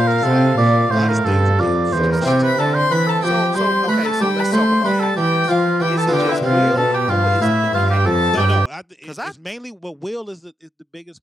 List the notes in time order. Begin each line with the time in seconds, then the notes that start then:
Already playing: A#2 F4 C5 F5
0.08 A#4
0.24 C3 A4
0.58 A#2 D5
0.91 A2 C5
1.09 A#4
1.25 G2 A4
1.59 F2 D5
1.93 E2 C5
2.12 A#4
2.21 C4 E4 C5
2.26 C3 G4 G5
2.43 B4 B5
2.59 D3 A4 A5
2.74 C5 C6
2.91 E3 B4 B5
3.07 A4 A5
3.23 F3 G4 G5
3.55 G3 C5 C6
3.87 A3 B4 B5
4.05 A4 A5
4.20 G3 G4 G5
4.37 B4 B5
4.52 A3 C5 C6
4.85 G3 B4 B5
5.00 A4 A5
5.16 E3 G4 G5
5.48 F3 F4 F5
5.80 E3 G4 G5
5.97 A4 A5
6.08 B3 F4
6.12 D3 G4 G5
6.29 E4 E5
6.43 C3 F4 F5
6.75 B2 A4 A5
6.94 G4 G5
7.08 G2 F4 F5
7.41 A2 E4 E5
7.73 G2 F4 F5
7.90 G4 G5
8.05 F2 A4 A5
8.37 G2 G4 G5